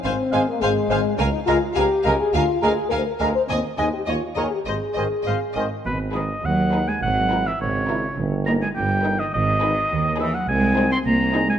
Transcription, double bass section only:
X:1
M:2/4
L:1/8
Q:1/4=104
K:Ab
V:1 name="Double bass section" clef=bass
A,,, A,,, A,,, A,,, | D,, D,, D,, D,, | =D,, D,, D,, D,, | E,, E,, E,, E,, |
A,,, A,,, A,,, A,,, | [K:G#m] G,,,2 D,,2 | G,,,2 G,,,2 | =G,,,2 G,,,2 |
G,,,2 D,,2 | [K:Ab] C,,2 C,,2 |]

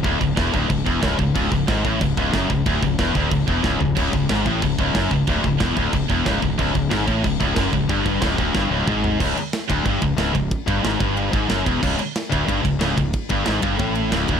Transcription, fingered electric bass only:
X:1
M:4/4
L:1/8
Q:1/4=183
K:C#phr
V:1 name="Fingered electric bass" clef=bass
D,,, C,,, E,,, D,,, C,,, E,,, C,,, C,,, | C,,, C,,, G,,, A,,, C,,, C,,, F,,, C,,, | D,,, C,,, E,,, D,,, C,,, E,,, C,,, C,,, | C,,, C,,, G,,, A,,, C,,, C,,, F,,, C,,, |
D,,, C,,, E,,, D,,, C,,, E,,, C,,, C,,, | C,,, C,,, G,,, A,,, C,,, C,,, F,,, C,,, | =G,,,2 C,,, D,,, G,,, C,,, ^G,,,2 | C,,, z2 D,,, =G,,, C,,, C,,, C,,, |
z =G,,, ^G,,, =G,,,2 ^G,,, F,,, E,,, | C,,, z2 D,,, =G,,, C,,, C,,, C,,, | z =G,,, ^G,,, =G,,, A,,,2 C,,, D,,, |]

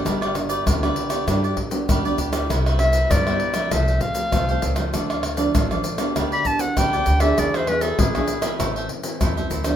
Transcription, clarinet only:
X:1
M:4/4
L:1/16
Q:1/4=98
K:Gmix
V:1 name="Clarinet"
z16 | z2 e2 d4 e2 f6 | z8 z b a ^f g3 e | d c B A ^G4 z8 |]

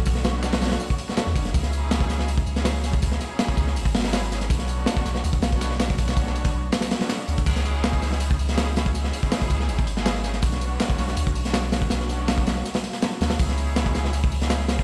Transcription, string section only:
X:1
M:4/4
L:1/16
Q:1/4=162
K:C#phr
V:1 name="String section"
[A,B,CDF]8- [A,B,CDF]2 z [A,B,CDF]3 [A,B,CDF]2 | [B,C^DEG]8- [B,CDEG]2 z [B,CDEG]3 [B,CDEG]2 | [B,C^DEG]8- [B,CDEG]2 z [B,CDEG]3 [B,CDEG]2 | [A,B,CDF]8- [A,B,CDF]2 z [A,B,CDF]3 [A,B,CDF]2 |
[A,B,CDF]8- [A,B,CDF]2 z [A,B,CDF]3 [A,B,CDF]2 | [B,C^DEG]8- [B,CDEG]2 z [B,CDEG]3 [B,CDEG]2 | [B,C^DEG]8- [B,CDEG]2 z [B,CDEG]3 [B,CDEG]2 | [A,B,CDF]8- [A,B,CDF]2 z [A,B,CDF]3 [A,B,CDF]2 |
[A,B,CDF]8- [A,B,CDF]2 z2 [A,B,CDF]2 [A,B,CDF] z | [B,C^DEG]8- [B,CDEG]2 z [B,CDEG]3 [B,CDEG]2 |]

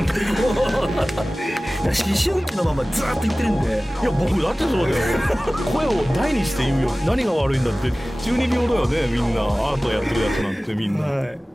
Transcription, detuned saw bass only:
X:1
M:4/4
L:1/16
Q:"Swing 16ths" 1/4=92
K:Ebm
V:1 name="Detuned saw bass" clef=bass
E,,, E,,, E,,,3 A,,,3 z2 G,,,2 z4 | E,,,3 z8 z B,,,2 E,,,2- | E,,, E,,, E,,,3 z8 z A,,,2 | E,,,3 z8 z B,,,2 E,,,2 |]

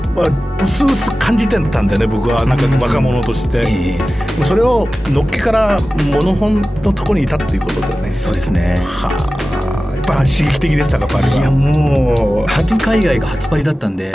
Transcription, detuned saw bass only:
X:1
M:4/4
L:1/8
Q:"Swing 16ths" 1/4=141
K:F#m
V:1 name="Detuned saw bass" clef=bass
F,,,3 F,,,4- F,,, | F,,,4 F,,,4 | F,,,3 G,,,4- G,,, | F,,,4 F,,,4 |
F,,,3 F,,,4- F,,, | F,,,4 F,,,4 | F,,,3 C,,2 F,,,2 C,, | F,,,4 F,,,4 |]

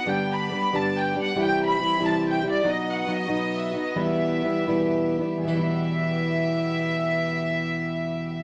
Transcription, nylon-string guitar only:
X:1
M:6/8
L:1/8
Q:3/8=88
K:Em
V:1 name="Nylon-string guitar"
[G,,D,G,B,DG]2 [G,B,DG] [G,,D,G,B,DG]2 [G,B,DG] | [C,E,G,EG]2 [E,G,EG] [C,E,G,EG]2 [G,EG] | [B,,F,B,^DF]2 [F,B,DF] [B,,F,B,DF]2 [B,DF] | [E,,B,,E,G,B,E]2 [E,G,B,E] [E,,B,,E,G,B,E]2 [E,G,B,E] |
[E,,B,,E,G,B,E]6- | [E,,B,,E,G,B,E]6 |]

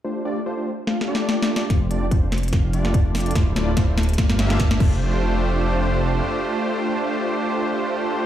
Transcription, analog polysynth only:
X:1
M:4/4
L:1/16
Q:"Swing 16ths" 1/4=145
K:F
V:1 name="Analog polysynth"
[A,DFGc]2 [A,DFGd] z [A,DFGc] [A,DFGc] z2 [A,DFGf]2 [A,DFGd]6 | [A,DFGc]2 [A,DFGd] z [A,DFGc] [A,DFGc] z2 [A,DFGf]2 [A,DFGd]6 | [A,EFc]2 [A,DEFd] z [A,DFc] [A,DEFc] z2 [B,DFGf]2 [B,DFGe]4 [A,DFGc]2- | [A,DFGc]16- |
[A,DFGc]16 |]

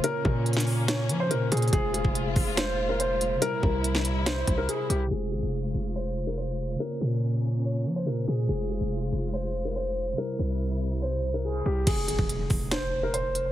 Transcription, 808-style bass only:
X:1
M:4/4
L:1/16
Q:1/4=142
K:Fm
V:1 name="808-style bass" clef=bass
z2 B,,8 F,2 B,,2 B,,2 | F,,,3 F,,,3 F,,,8- F,,,2 | z2 C,,8 C,,2 z2 C,,2 | F,,,2 A,,, F,,,3 F,,,8- F,,,2 |
z2 B,,8 F,2 B,,2 B,,2 | F,,,3 F,,,3 F,,,8- F,,,2 | z2 C,,12 C,,2 | F,,,2 A,,, F,,,3 F,,,8- F,,,2 |]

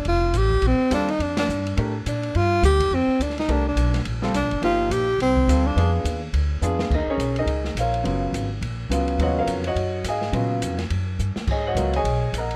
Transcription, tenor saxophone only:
X:1
M:4/4
L:1/8
Q:"Swing" 1/4=210
K:Cdor
V:1 name="Tenor saxophone"
F2 G2 C2 D E | D D3 z2 D2 | F2 G2 C2 D E | D D3 z2 D2 |
F2 G2 C3 D- | D z6 z | [K:Ebm] z8 | z8 |
z8 | z8 | z8 |]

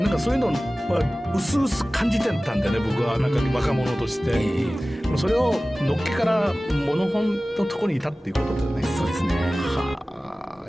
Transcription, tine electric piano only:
X:1
M:7/8
L:1/8
Q:1/4=126
K:Fm
V:1 name="Tine electric piano"
[B,=DFG]6- [B,DFG]- | [B,=DFG]6- [B,DFG] | [B,=DFG]4 [B,CEG]3- | [B,CEG]6- [B,CEG] |
z6 z | [K:Bbm] [CDFA]2 [CDFB]2 [CDFA]3 |]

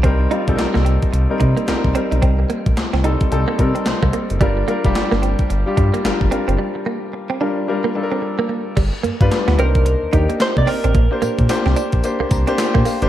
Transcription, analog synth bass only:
X:1
M:4/4
L:1/16
Q:"Swing 16ths" 1/4=110
K:Gphr
V:1 name="Analog synth bass" clef=bass
C,,2 z B,,, C,, C,,2 z C,, z C, z C,, C,, z =B,,, | C,,2 z B,,, C,, C,,2 z C,, z C, z C,, C,, z ^F,,, | G,,,2 z F,,, G,,, G,,,2 z G,,, z G,, z G,,, G,,, z ^F,,, | z16 |
G,,, z G,, G,, z D,, C,,3 E,, E,, z2 C, z =A,,, | B,,, z B,, B,, z C,, z B,,, z C,, C,, z2 B,, z ^F,,, |]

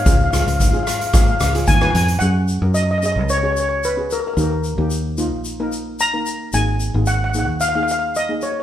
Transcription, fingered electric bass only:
X:1
M:4/4
L:1/16
Q:1/4=111
K:F#
V:1 name="Fingered electric bass" clef=bass
C,,2 C,, C,,2 z4 z C,,2 D,,2 E,,2 | F,,3 F,,4 C,,8 z | D,,3 D,,4 A,,,8 z | G,,,3 G,,,4 D,,8 z |]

